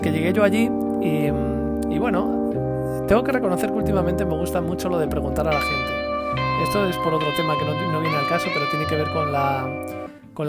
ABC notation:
X:1
M:12/8
L:1/8
Q:3/8=48
K:Dphr
V:1 name="Overdriven electric guitar"
d2 z8 z2 | z d2 c2 c2 d d4 |]
V:2 name="Tonewheel organ"
[B,DG]6 [CEG]6 | [CE^F]12 |]
V:3 name="Fingered electric bass" clef=bass
G,,3 D,,3 C,,3 E,,3 | D,,3 C,,3 A,,,3 ^F,,,3 |]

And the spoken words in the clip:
que llegué yo allí y, y bueno, tengo que reconocer que últimamente me gusta mucho lo de preguntar a la gente. Esto es por otro tema que no, viene al caso, pero tiene que ver con la, con